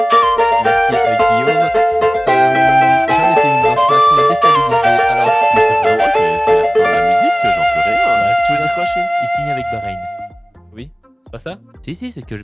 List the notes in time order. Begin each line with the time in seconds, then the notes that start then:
0.00 D5 F5
0.11 A#4 D5 F5 D6
0.23 C6
0.38 A#4 D5 F5 A#5
0.52 D5 F5
0.64 A#4 D5 F5 G5
0.92 A#4 D5 F5
1.04 D5 F5
1.19 A4 C5 F5
1.46 A4 C5 F5
1.60 C5 F5
1.74 A4 C5 F5
2.01 A4 C5 F5
2.14 C5 F5
2.27 E4 G4 C5 E5 G5
2.55 E4 C5 E5 G5
2.68 E4 C5 G5
2.81 E4 C5 E5 G5
3.08 E4 C5 E5 G5 A5
3.23 E4 C5 G5
3.36 A4 D5 F5
3.63 A4 D5 F5
3.76 D5 F5 C6
3.89 A4 D5 F5 D6
4.17 A4 D5 F5
4.30 D5 F5
4.42 A#4 D5 F5 D6
4.55 C6
4.71 A#4 D5 F5 A#5
4.83 D5 F5 G5
4.98 A#4 D5 F5
5.24 A#4 D5 F5 A5
5.41 D5 F5
5.56 A4 D5 F5
5.84 A4 D5 F5
5.98 D5 F5 G5
6.15 A4 D5 F5 A5
6.47 A4 D5 F5
6.63 D5 F5
6.75 A4 F5
6.84 D5
6.93 F5